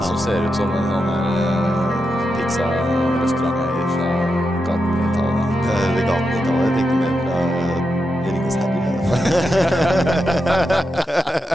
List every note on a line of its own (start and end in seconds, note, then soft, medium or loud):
0.00 10.99 F2 medium
0.00 10.99 C3 medium
0.07 1.00 G#3 loud
0.99 1.91 G3 loud
1.90 2.81 A#3 loud
2.80 3.47 C4 loud
3.71 4.56 F3 loud
4.62 5.54 G#3 loud
5.53 6.43 A#3 loud
6.42 7.35 C4 loud
7.34 8.27 F3 loud
8.25 9.16 G3 medium
9.16 10.52 F3 medium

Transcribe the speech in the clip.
som ser ut som en sånn der eh, pizzarestauranteier fra gaten i Italia. Det det gaten i Italia. Jeg tenkte mer fra eh, Ringenes herre.